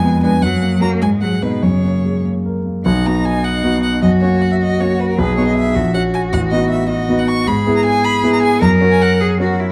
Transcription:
0.00 0.40 F2 medium
0.00 0.22 G#3 medium
0.00 0.34 B3 medium
0.00 0.22 G#5 loud
0.22 0.30 G#3 medium
0.22 0.40 D4 medium
0.22 0.41 B4 medium
0.22 0.44 G#5 loud
0.42 1.00 F#2 medium
0.42 0.82 F#3 medium
0.42 0.81 F#5 loud
0.62 0.93 A#3 medium
0.81 1.02 A#3 medium
0.81 0.99 C#4 medium
0.81 0.99 F#4 medium
0.81 0.90 A#5 loud
1.01 1.61 G#2 medium
1.01 1.23 G#3 medium
1.01 1.10 G#5 medium
1.22 1.42 F#3 medium
1.22 1.55 G#3 medium
1.22 1.44 F#5 medium
1.42 1.64 B2 medium
1.42 1.61 B3 soft
1.42 1.61 D#4 soft
1.42 1.64 B4 medium
1.62 2.82 F#2 medium
1.62 2.24 C#3 medium
1.62 2.24 C#5 medium
1.84 2.16 A#3 soft
2.05 2.25 G#3 soft
2.25 2.57 A#3 soft
2.46 2.78 A#4 medium
2.66 2.86 A#3 soft
2.85 3.05 B1 medium
2.85 3.99 D#4 medium
2.85 3.08 F#5 medium
3.05 3.60 B3 medium
3.05 3.60 D#4 medium
3.05 3.60 F#4 medium
3.05 3.27 A#5 medium
3.25 3.46 G#5 loud
3.44 3.82 F#5 loud
3.64 3.99 B3 medium
3.64 3.99 D#4 medium
3.64 4.00 F#4 medium
3.83 4.02 F#5 medium
4.02 4.22 F#2 medium
4.02 5.16 F#4 medium
4.02 4.10 D#5 medium
4.21 4.76 A#3 medium
4.21 4.76 C#4 medium
4.21 4.76 F#4 medium
4.21 4.43 C#5 medium
4.41 4.51 F#5 medium
4.52 4.56 E5 medium
4.61 4.82 D#5 loud
4.80 5.14 A#3 medium
4.80 5.15 C#4 medium
4.80 5.15 F#4 medium
4.80 5.01 C#5 loud
5.00 5.09 B4 medium
5.10 5.20 A#4 medium
5.18 5.37 B1 medium
5.18 5.77 G#4 medium
5.18 5.37 B4 loud
5.37 5.72 B3 medium
5.37 5.72 D#4 medium
5.37 5.72 F#4 medium
5.37 5.46 C#5 medium
5.47 5.55 D#5 medium
5.56 5.93 E5 loud
5.75 5.94 A#1 medium
5.75 6.88 F#4 medium
5.94 6.29 C#4 medium
5.94 6.29 F#4 medium
5.94 6.02 F#5 loud
6.14 6.21 G#5 loud
6.33 6.51 A1 medium
6.33 6.40 F#5 loud
6.51 7.05 B3 medium
6.51 7.05 D#4 medium
6.51 7.05 F#4 medium
6.51 6.70 D#5 loud
6.70 6.89 E5 loud
6.89 7.48 F#4 medium
6.89 7.20 D#5 loud
7.09 7.43 B3 medium
7.09 7.43 D#4 medium
7.09 7.43 F#4 medium
7.19 7.30 F#5 medium
7.28 7.49 C#6 loud
7.47 7.65 G#2 medium
7.47 8.62 G#4 loud
7.47 7.76 B5 loud
7.66 8.20 B3 medium
7.66 8.20 E4 medium
7.66 8.20 G#4 medium
7.76 7.85 A#5 loud
7.85 8.06 G#5 loud
8.04 8.32 B5 loud
8.23 8.58 B3 medium
8.23 8.59 E4 medium
8.23 8.59 G#4 medium
8.33 8.42 A#5 loud
8.43 8.61 G#5 loud
8.61 8.81 F#2 medium
8.61 9.22 A#4 loud
8.61 8.70 A#5 loud
8.81 9.36 C#4 medium
8.81 9.36 F#4 medium
8.81 9.37 A#4 medium
8.91 9.03 G#5 loud
9.02 9.21 F#5 loud
9.20 9.39 G#4 loud
9.40 9.72 C#4 medium
9.40 9.61 F#4 medium
9.40 9.72 F#4 medium
9.40 9.72 A#4 medium
9.60 9.72 E4 medium

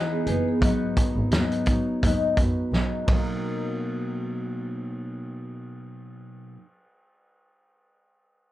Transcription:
0.00 0.26 E3 medium
0.00 0.27 B3 medium
0.00 0.27 D#4 medium
0.00 0.25 G#4 medium
0.11 0.26 B3 medium
0.11 0.26 G#4 medium
0.26 0.35 F#1 medium
0.26 0.63 B3 soft
0.26 0.62 D#4 soft
0.26 0.46 D#4 medium
0.26 0.61 G#4 medium
0.26 0.45 B4 medium
0.26 closed hi-hat medium
0.47 0.80 B3 medium
0.47 0.80 G#4 medium
0.62 0.70 G#1 medium
0.62 0.97 G#2 medium
0.62 0.98 F#3 medium
0.62 0.98 B3 medium
0.62 0.97 D#4 medium
0.62 kick medium
0.62 closed hi-hat medium
0.97 1.33 B3 medium
0.97 1.33 D#4 soft
0.97 kick medium
0.97 closed hi-hat medium
1.01 1.32 F#3 soft
1.16 1.24 G#1 medium
1.32 1.40 D#2 medium
1.32 1.68 G#2 medium
1.32 1.68 F#3 medium
1.32 1.68 B3 medium
1.32 snare loud
1.32 closed hi-hat medium
1.36 1.67 D#4 medium
1.52 closed hi-hat soft
1.66 1.75 G#2 medium
1.66 2.03 B3 soft
1.66 2.03 D#4 medium
1.66 kick medium
1.66 closed hi-hat medium
1.71 2.04 F#3 soft
2.03 2.11 D#2 medium
2.03 2.39 G#2 medium
2.03 2.39 F#3 medium
2.03 2.39 B3 medium
2.03 2.38 D#4 medium
2.03 kick medium
2.03 closed hi-hat medium
2.37 2.45 F#2 medium
2.37 2.74 B3 soft
2.37 2.74 D#4 soft
2.37 kick medium
2.37 closed hi-hat medium
2.42 2.73 F#3 soft
2.72 2.80 B1 medium
2.72 3.08 G#2 medium
2.72 3.08 F#3 medium
2.72 3.09 B3 medium
2.72 3.09 D#4 medium
2.72 snare soft
3.06 3.16 B1 medium
3.06 6.56 B2 medium
3.06 6.59 F#3 medium
3.06 kick medium
3.06 ride medium
3.12 6.62 A#3 medium
3.12 6.64 D#4 medium

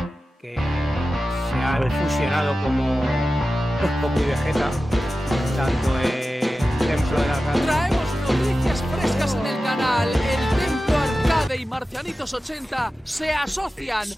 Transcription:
0.56 0.92 D1 medium
0.56 0.94 D2 medium
0.56 0.94 D3 medium
0.94 1.13 F1 medium
0.94 1.12 F2 medium
0.94 1.13 F3 loud
1.13 1.49 A#1 medium
1.13 1.51 A#2 medium
1.13 1.51 A#3 loud
1.52 1.70 C2 medium
1.52 1.71 C3 medium
1.52 1.71 C4 loud
1.71 1.88 A#1 medium
1.71 1.86 A#2 medium
1.90 2.25 D2 medium
1.90 2.27 D3 medium
1.90 2.28 D4 medium
2.27 2.63 G2 medium
2.27 2.65 G3 medium
2.27 2.65 G4 loud
2.64 3.01 C2 medium
2.64 3.02 C3 medium
2.64 3.03 C4 medium
3.02 3.38 D2 medium
3.02 3.40 D3 medium
3.02 3.40 D4 medium
3.39 3.76 A#1 medium
3.39 3.77 A#2 medium
3.39 3.78 A#3 medium
3.78 4.14 D2 medium
3.78 4.14 D3 medium
3.78 4.16 D4 loud
4.15 4.52 D1 medium
4.15 4.53 D2 medium
4.15 4.53 D3 medium
4.15 kick loud
4.15 snare loud
4.15 open hi-hat soft
4.15 shaker medium
4.36 shaker medium
4.45 shaker soft
4.53 4.72 F1 medium
4.53 4.72 F2 medium
4.53 4.72 F3 medium
4.53 snare loud
4.53 open hi-hat medium
4.53 shaker medium
4.72 4.91 D1 medium
4.72 4.88 D2 medium
4.72 shaker medium
4.91 5.27 G1 medium
4.91 5.27 G2 medium
4.91 5.28 G3 medium
4.91 kick loud
4.91 snare medium
4.91 open hi-hat medium
4.91 shaker medium
5.09 shaker medium
5.19 shaker soft
5.27 5.65 C2 medium
5.27 5.65 C3 medium
5.27 5.66 C4 loud
5.27 shaker medium
5.31 snare loud
5.31 open hi-hat medium
5.46 shaker loud
5.64 5.85 D2 medium
5.64 5.86 D3 medium
5.64 shaker medium
5.68 5.85 D1 medium
5.68 kick loud
5.68 snare loud
5.68 open hi-hat medium
5.83 6.03 F1 loud
5.83 6.04 F2 medium
5.83 6.04 F3 loud
5.83 kick loud
5.83 shaker loud
6.03 snare loud
6.03 open hi-hat medium
6.03 shaker medium
6.22 shaker medium
6.41 snare loud
6.41 open hi-hat medium
6.41 shaker medium
6.59 6.96 D1 medium
6.59 6.97 D2 loud
6.59 6.97 D3 medium
6.59 kick medium
6.59 shaker loud
6.71 shaker soft
6.79 snare loud
6.79 open hi-hat medium
6.79 shaker medium
6.97 7.16 F1 medium
6.97 7.16 F2 medium
6.97 7.17 F3 loud
6.97 kick medium
6.97 shaker medium
7.16 7.52 D1 medium
7.16 7.53 D2 medium
7.16 7.54 D3 medium
7.16 kick loud
7.16 snare loud
7.16 open hi-hat medium
7.16 shaker medium
7.34 shaker loud
7.44 shaker soft
7.53 7.72 F1 medium
7.53 7.72 F2 medium
7.53 7.72 F3 medium
7.53 snare loud
7.53 open hi-hat soft
7.53 shaker medium
7.71 7.90 D1 medium
7.71 7.88 D2 medium
7.71 shaker medium
7.90 8.26 G1 medium
7.90 8.28 G2 medium
7.90 8.28 G3 medium
7.90 kick loud
7.90 snare loud
7.90 open hi-hat medium
7.90 shaker medium
8.09 shaker medium
8.18 shaker soft
8.26 8.65 C3 medium
8.26 8.66 C4 loud
8.26 snare loud
8.26 open hi-hat soft
8.26 shaker medium
8.30 8.64 C2 medium
8.44 shaker medium
8.62 9.04 F2 medium
8.62 shaker medium
8.66 9.01 F1 medium
8.66 9.04 F3 medium
8.66 kick loud
8.66 snare loud
8.66 open hi-hat medium
8.92 shaker soft
9.01 9.38 G1 medium
9.01 9.40 G2 medium
9.01 9.40 G3 medium
9.01 snare loud
9.01 open hi-hat medium
9.01 shaker medium
9.19 shaker medium
9.30 shaker soft
9.41 9.77 D2 medium
9.41 9.78 D3 medium
9.78 10.15 G2 medium
9.78 10.15 G3 loud
9.78 snare medium
9.98 floor tom medium
10.13 10.49 D1 medium
10.13 10.52 D2 medium
10.13 10.52 D3 loud
10.13 kick loud
10.13 snare loud
10.13 crash loud
10.13 shaker medium
10.31 shaker medium
10.37 10.53 A4 loud
10.37 shaker soft
10.49 10.69 C2 medium
10.49 10.70 C3 medium
10.49 10.70 C4 medium
10.49 kick loud
10.49 snare loud
10.49 open hi-hat medium
10.49 shaker medium
10.54 10.88 G4 loud
10.67 muted distorted electric guitar stroke medium
10.67 muted picked electric bass stroke soft
10.67 shaker medium
10.78 shaker soft
10.87 11.05 D1 medium
10.87 11.06 D2 medium
10.87 11.06 D3 loud
10.87 kick loud
10.87 snare loud
10.87 open hi-hat medium
10.87 shaker medium
10.91 11.42 A4 loud
11.06 11.24 D1 medium
11.06 11.22 D2 medium
11.06 shaker medium
11.24 11.47 G#1 medium
11.24 11.47 G#2 loud
11.24 11.47 G#3 loud
11.24 kick loud
11.24 snare loud
11.24 open hi-hat medium
11.24 shaker medium
11.40 shaker medium

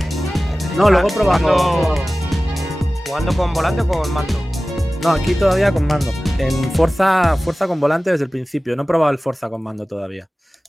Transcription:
0.00 0.28 D#2 medium
0.00 6.76 A#4 medium
0.00 6.76 A#5 medium
0.00 shaker soft
0.10 0.25 D#3 medium
0.10 0.25 F#3 medium
0.10 0.25 C#4 medium
0.10 0.26 F4 loud
0.10 open hi-hat loud
0.10 shaker medium
0.24 0.44 G#4 medium
0.24 shaker soft
0.35 0.65 D#2 loud
0.35 kick loud
0.35 snare loud
0.35 shaker soft
0.59 1.19 D#3 medium
0.59 1.19 F#3 medium
0.59 1.19 C#4 medium
0.59 1.20 F4 loud
0.59 open hi-hat loud
0.59 shaker medium
0.73 0.93 C#5 loud
0.73 high conga medium
0.73 shaker soft
0.84 0.93 D#2 loud
0.84 kick loud
0.84 shaker soft
0.98 shaker soft
1.09 1.69 A#4 loud
1.09 finger snap medium
1.09 open hi-hat loud
1.09 shaker medium
1.22 1.58 A#1 medium
1.22 1.44 D#3 loud
1.22 1.44 F#3 medium
1.22 1.44 C#4 medium
1.22 1.44 F4 loud
1.22 shaker soft
1.33 kick loud
1.33 snare loud
1.33 high conga medium
1.33 shaker soft
1.58 1.88 D#2 medium
1.58 open hi-hat loud
1.58 shaker medium
1.71 2.04 D#3 medium
1.71 2.05 F#3 medium
1.71 2.05 C#4 medium
1.71 2.05 F4 medium
1.71 2.18 G#4 loud
1.71 shaker soft
1.83 kick loud
1.83 shaker soft
1.96 2.25 D#2 medium
1.96 finger snap medium
1.96 high conga medium
1.96 shaker soft
2.07 open hi-hat loud
2.07 low conga medium
2.07 shaker medium
2.20 2.79 D#3 medium
2.20 2.79 F#3 medium
2.20 2.80 C#4 medium
2.20 2.80 F#4 medium
2.20 2.41 A#4 medium
2.20 shaker soft
2.32 2.62 D#2 loud
2.32 kick loud
2.32 snare loud
2.32 shaker soft
2.46 2.53 G#4 medium
2.56 2.65 G#4 medium
2.56 open hi-hat loud
2.56 shaker medium
2.70 high conga medium
2.70 shaker soft
2.81 2.90 C#2 loud
2.81 kick loud
2.81 shaker soft
2.95 shaker soft
3.06 finger snap medium
3.06 open hi-hat loud
3.06 shaker medium
3.18 3.55 G#1 loud
3.18 3.31 C#3 medium
3.18 3.32 G#3 medium
3.18 3.32 B3 medium
3.18 3.32 F4 loud
3.18 shaker soft
3.30 kick loud
3.30 snare loud
3.30 high conga medium
3.30 shaker soft
3.55 3.85 C#2 medium
3.55 open hi-hat loud
3.55 shaker medium
3.67 3.90 C#3 medium
3.67 3.90 G#3 medium
3.67 3.90 B3 medium
3.67 3.90 F4 loud
3.67 low conga medium
3.67 shaker soft
3.79 kick loud
3.79 shaker soft
3.93 4.22 C#2 medium
3.93 finger snap medium
3.93 high conga medium
3.93 shaker soft
4.04 4.19 C#3 medium
4.04 4.19 G#3 medium
4.04 4.19 B3 medium
4.04 4.19 F4 loud
4.04 open hi-hat loud
4.04 shaker medium
4.18 4.38 G#4 medium
4.18 shaker soft
4.29 4.59 B1 loud
4.29 kick loud
4.29 snare loud
4.29 shaker soft
4.52 5.12 D#3 medium
4.52 5.13 A#3 medium
4.52 5.13 C#4 medium
4.52 5.13 F4 loud
4.52 open hi-hat loud
4.52 shaker medium
4.67 4.87 C#5 loud
4.67 high conga medium
4.67 shaker soft
4.78 4.86 B1 loud
4.78 kick loud
4.78 shaker soft
4.92 shaker soft
5.02 5.62 A#4 loud
5.02 finger snap medium
5.02 open hi-hat loud
5.02 shaker medium
5.15 5.52 F#1 loud
5.15 5.37 D#3 medium
5.15 5.37 A#3 medium
5.15 5.38 C#4 medium
5.15 5.38 F4 loud
5.15 shaker soft
5.27 kick loud
5.27 snare loud
5.27 high conga medium
5.27 shaker soft
5.41 shaker soft
5.51 5.82 B1 medium
5.51 open hi-hat loud
5.51 shaker medium
5.64 5.98 D#3 medium
5.64 5.98 A#3 medium
5.64 5.98 C#4 medium
5.64 5.98 F4 medium
5.64 low conga medium
5.64 shaker soft
5.76 kick loud
5.76 shaker medium
5.90 6.19 B1 medium
5.90 finger snap medium
5.90 high conga medium
5.90 shaker soft
6.01 6.22 A#4 loud
6.01 kick medium
6.01 open hi-hat loud
6.01 low conga medium
6.01 shaker medium
6.13 6.72 D#3 medium
6.13 6.73 A#3 medium
6.13 6.73 C#4 medium
6.13 6.74 F#4 loud
6.13 shaker soft
6.25 6.55 F#1 medium
6.25 6.36 A#4 medium
6.25 kick loud
6.25 snare loud
6.25 shaker soft
6.39 6.75 C#5 medium
6.39 shaker soft
6.50 open hi-hat loud
6.50 shaker medium
6.63 finger snap medium
6.63 high conga medium
6.63 shaker soft
6.73 6.89 D#2 loud
6.73 6.88 D#3 medium
6.73 6.89 F#3 medium
6.73 6.89 C#4 medium
6.73 6.90 F4 loud
6.73 kick loud
6.73 snare medium
7.22 7.47 D#2 loud
7.22 7.42 D#3 medium
7.22 7.42 F#3 medium
7.22 7.43 C#4 medium
7.22 7.43 F4 loud
7.22 kick loud
7.22 crash medium

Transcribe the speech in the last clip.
No, luego probamos... Jugando, jugando con volante o con mando. No, aquí todavía con mando. En Forza, Forza con volante desde el principio. No he probado el Forza con mando todavía.